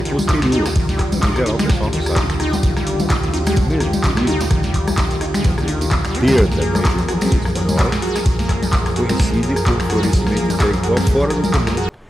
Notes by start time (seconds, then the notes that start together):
Already playing: D#2 D3 F4 G4, impact
0.05 D#3, open hi-hat
0.19 closed hi-hat, tambourine, low conga
0.29 D#4, kick, cross-stick, clap, closed hi-hat, tambourine
0.42 D#3, finger snap, snare, closed hi-hat, tambourine
0.52 D#4, open hi-hat
0.66 G3, cross-stick, snare, closed hi-hat, tambourine
0.76 D#3, kick, closed hi-hat, tambourine
0.89 G3, snare, closed hi-hat, tambourine
0.99 kick, cross-stick, clap, open hi-hat
1.12 D#3, closed hi-hat, tambourine, low conga
1.23 D#4, kick, snare, clap, closed hi-hat, tambourine
1.36 D#3, cross-stick, closed hi-hat, tambourine
1.46 D#4, open hi-hat
1.59 G#3, finger snap, closed hi-hat, tambourine, low conga
1.69 F3, kick, cross-stick, snare, closed hi-hat, tambourine
1.83 D3, tambourine
1.93 D#3, open hi-hat
2.06 cross-stick, closed hi-hat, tambourine
2.16 D#4, kick, clap, closed hi-hat, tambourine
2.30 D#3, finger snap, closed hi-hat, tambourine
2.40 D#4, cross-stick, open hi-hat
2.53 G3, closed hi-hat, tambourine, low conga
2.63 D#3, kick, closed hi-hat, tambourine
2.77 G3, cross-stick, snare, tambourine
2.87 open hi-hat
3.00 D#3, closed hi-hat, tambourine, low conga
3.10 D#4, kick, cross-stick, snare, clap, closed hi-hat, tambourine
3.23 D#3, closed hi-hat, tambourine
3.34 D#4, open hi-hat
3.47 G#3, finger snap, cross-stick, closed hi-hat, tambourine, low conga
3.56 F3, kick, closed hi-hat, tambourine
3.70 D3, tambourine
3.80 D#3, cross-stick, open hi-hat
3.93 closed hi-hat, tambourine, low conga
4.04 D#4, kick, clap, closed hi-hat, tambourine
4.16 D#3, finger snap, cross-stick, snare, closed hi-hat, tambourine
4.27 D#4, open hi-hat
4.41 G3, snare, closed hi-hat, tambourine
4.51 D#3, kick, cross-stick, closed hi-hat, tambourine
4.63 G3, snare, closed hi-hat, tambourine
4.74 kick, clap, open hi-hat
4.88 D#3, cross-stick, closed hi-hat, tambourine, low conga
4.98 D#4, kick, snare, clap, closed hi-hat, tambourine
5.10 D#3, closed hi-hat, tambourine
5.21 D#4, cross-stick, open hi-hat
5.34 G#3, finger snap, closed hi-hat, tambourine, low conga
5.44 F3, kick, snare, closed hi-hat, tambourine
5.58 D3, cross-stick, tambourine
5.68 D#3, open hi-hat
5.81 closed hi-hat, tambourine
5.91 D#4, kick, cross-stick, clap, closed hi-hat, tambourine
6.05 G3, finger snap, closed hi-hat, tambourine
6.15 D#4, open hi-hat
6.27 D#3, cross-stick, closed hi-hat, tambourine, low conga
6.38 F#2 F3 F#3 G#4 A#4, kick, cross-stick, closed hi-hat, tambourine
6.51 A#3, snare, tambourine
6.62 open hi-hat
6.75 F#3, cross-stick, closed hi-hat, tambourine, low conga
6.85 F#4, kick, snare, clap, closed hi-hat, tambourine
6.98 F#3, closed hi-hat, tambourine
7.08 F#4, cross-stick, open hi-hat
7.21 C4, finger snap, closed hi-hat, tambourine, low conga
7.32 G#3, kick, closed hi-hat, tambourine
7.45 F3, cross-stick, tambourine
7.55 F#3, open hi-hat
7.69 closed hi-hat, tambourine, low conga
7.78 F#4, kick, cross-stick, clap, closed hi-hat, tambourine
7.92 F#3, finger snap, snare, closed hi-hat, tambourine
8.02 F#4, open hi-hat
8.15 A#3, cross-stick, snare, closed hi-hat, tambourine
8.26 F#3, kick, closed hi-hat, tambourine
8.39 A#3, snare, closed hi-hat, tambourine
8.49 kick, cross-stick, clap, open hi-hat
8.63 F#3, closed hi-hat, tambourine, low conga
8.73 F#4, kick, snare, clap, closed hi-hat, tambourine
8.86 F#3, cross-stick, closed hi-hat, tambourine
8.96 F#4, open hi-hat
9.09 C4, finger snap, closed hi-hat, tambourine, low conga
9.20 G#3, kick, cross-stick, snare, closed hi-hat, tambourine
9.33 F3, tambourine
9.43 F#3, open hi-hat
9.56 cross-stick, closed hi-hat, tambourine
9.66 F#4, kick, clap, closed hi-hat, tambourine
9.80 F#3, finger snap, closed hi-hat, tambourine
9.90 F#4, cross-stick, open hi-hat
10.03 A#3, closed hi-hat, tambourine, low conga
10.13 F#3, kick, closed hi-hat, tambourine
10.26 A#3, cross-stick, snare, tambourine
10.37 open hi-hat
10.50 F#3, closed hi-hat, tambourine, low conga
10.60 F#4, kick, cross-stick, snare, clap, closed hi-hat, tambourine
10.73 F#3, closed hi-hat, tambourine
10.83 F#4, open hi-hat
10.97 C4, finger snap, cross-stick, closed hi-hat, tambourine, low conga
11.06 G#3, kick, closed hi-hat, tambourine
11.20 F3, tambourine
11.30 F#3, cross-stick, open hi-hat
11.44 closed hi-hat, tambourine, low conga
11.54 F#4, kick, clap, closed hi-hat, tambourine
11.67 F#3, finger snap, cross-stick, snare, closed hi-hat, tambourine
11.77 F#4, open hi-hat